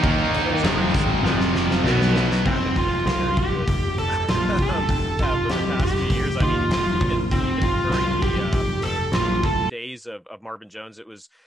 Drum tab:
CC |x-x-x-x---------|x---------------|----------------|----------------|
HH |----------------|--o-o-o-o-o-o-o-|o-o-o-o-o-o-o-o-|o-o-o-o-o-o-o-o-|
SD |----o---oooooooo|----o-------o---|----o--o----o---|----o-------o---|
BD |o-----o---------|o-o---o-o-----o-|o-o---o-o-o---o-|o-o---o-o-----o-|